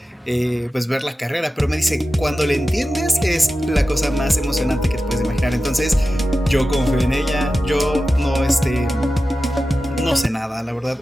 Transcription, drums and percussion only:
1.60 kick loud
1.60 closed hi-hat medium
1.73 closed hi-hat soft
1.87 closed hi-hat medium
2.00 closed hi-hat soft
2.14 kick loud
2.14 closed hi-hat medium
2.27 closed hi-hat soft
2.41 closed hi-hat medium
2.55 closed hi-hat soft
2.68 kick loud
2.68 closed hi-hat medium
2.82 closed hi-hat soft
2.95 closed hi-hat medium
3.09 closed hi-hat soft
3.22 kick loud
3.22 closed hi-hat medium
3.36 closed hi-hat soft
3.49 closed hi-hat medium
3.63 closed hi-hat soft
3.76 kick loud
3.76 closed hi-hat medium
3.90 closed hi-hat soft
4.03 closed hi-hat medium
4.17 closed hi-hat soft
4.30 kick loud
4.30 closed hi-hat medium
4.44 closed hi-hat soft
4.57 closed hi-hat medium
4.71 closed hi-hat soft
4.84 kick loud
4.84 closed hi-hat medium
4.98 closed hi-hat soft
5.11 closed hi-hat medium
5.25 closed hi-hat soft
5.38 kick loud
5.38 closed hi-hat medium
5.52 closed hi-hat soft
5.65 closed hi-hat medium
5.79 closed hi-hat soft
5.92 kick loud
5.92 closed hi-hat medium
6.06 closed hi-hat soft
6.19 closed hi-hat medium
6.33 closed hi-hat soft
6.46 kick loud
6.46 closed hi-hat medium
6.60 closed hi-hat soft
6.73 closed hi-hat medium
6.87 closed hi-hat soft
7.00 kick loud
7.00 closed hi-hat medium
7.14 closed hi-hat soft
7.27 closed hi-hat medium
7.41 closed hi-hat soft
7.54 kick loud
7.54 closed hi-hat medium
7.68 closed hi-hat soft
7.81 closed hi-hat medium
7.95 closed hi-hat soft
8.08 kick loud
8.08 closed hi-hat medium
8.22 closed hi-hat soft
8.35 closed hi-hat medium
8.49 closed hi-hat soft
8.62 kick loud
8.62 closed hi-hat medium
8.76 closed hi-hat soft
8.90 closed hi-hat medium
9.03 closed hi-hat soft
9.17 kick loud
9.17 closed hi-hat medium
9.30 closed hi-hat soft
9.44 closed hi-hat medium
9.57 closed hi-hat soft
9.71 kick loud
9.71 closed hi-hat medium
9.84 closed hi-hat soft
9.98 closed hi-hat medium
10.11 closed hi-hat soft

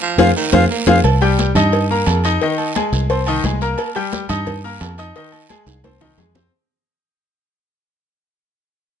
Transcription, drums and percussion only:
0.18 cowbell loud
0.18 high conga loud
0.18 high timbale loud
0.18 long guiro loud
0.53 cowbell loud
0.53 high conga loud
0.53 high timbale loud
0.53 long guiro loud
0.87 cowbell loud
0.87 high conga loud
0.87 high timbale loud
0.87 long guiro loud
1.04 cowbell loud
1.04 high conga soft
1.04 low agogo loud
1.04 long guiro medium
1.21 high conga soft
1.21 low agogo medium
1.39 cowbell medium
1.39 high conga medium
1.39 low timbale medium
1.39 short guiro medium
1.55 low conga loud
1.55 low agogo loud
1.55 short guiro medium
1.72 cowbell loud
1.72 high conga soft
1.72 low agogo medium
1.72 long guiro medium
1.90 high conga soft
2.06 cowbell medium
2.06 high conga soft
2.06 low timbale medium
2.06 low agogo loud
2.06 short guiro medium
2.24 cowbell medium
2.24 high conga soft
2.24 low agogo loud
2.24 short guiro medium
2.42 cowbell loud
2.42 high conga soft
2.42 long guiro medium
2.58 high conga soft
2.58 low agogo medium
2.75 cowbell medium
2.75 high conga medium
2.75 low timbale medium
2.75 low agogo loud
2.75 short guiro medium
2.93 cowbell medium
2.93 short guiro medium
3.10 cowbell loud
3.10 high conga soft
3.10 low agogo medium
3.10 long guiro medium
3.27 high conga soft
3.27 low agogo loud
3.44 cowbell medium
3.44 high conga medium
3.44 low timbale medium
3.44 short guiro medium
3.61 cowbell medium
3.61 short guiro medium
3.78 cowbell loud
3.78 high conga soft
3.78 low agogo loud
3.78 long guiro medium
3.95 high conga soft
3.95 low agogo medium
4.12 cowbell medium
4.12 high conga loud
4.12 low timbale medium
4.12 short guiro medium
4.29 low conga medium
4.29 low agogo loud
4.29 short guiro medium
4.46 cowbell loud
4.46 high conga soft
4.46 low conga medium
4.46 low agogo medium
4.46 long guiro medium
4.64 high conga soft
4.81 cowbell medium
4.81 high conga soft
4.81 low timbale loud
4.81 low agogo loud
4.81 short guiro medium
4.98 cowbell medium
4.98 high conga soft
4.98 low agogo loud
4.98 short guiro medium
5.16 cowbell loud
5.16 high conga soft
5.16 long guiro medium
5.32 high conga soft
5.32 low agogo medium
5.49 cowbell medium
5.49 high conga medium
5.49 low timbale medium
5.49 low agogo loud
5.49 short guiro medium
5.67 cowbell medium
5.67 high timbale medium
5.67 short guiro medium
5.84 cowbell loud
5.84 high conga medium
5.84 high timbale loud
5.84 low agogo medium
5.84 long guiro medium
6.01 high bongo medium
6.01 low conga loud
6.01 high timbale medium
6.01 low agogo loud
6.18 cowbell medium
6.18 low bongo medium
6.18 low conga medium
6.18 low timbale loud
6.18 short guiro medium
6.35 cowbell medium
6.35 low bongo loud
6.35 low conga loud
6.35 low timbale medium
6.35 short guiro medium

